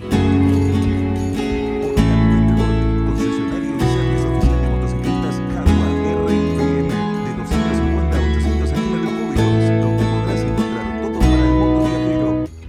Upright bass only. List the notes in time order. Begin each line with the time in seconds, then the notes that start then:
0.12 F#2
1.97 A1
3.81 B1
4.43 B1
5.66 E2
7.51 D2
9.35 A1
11.21 B1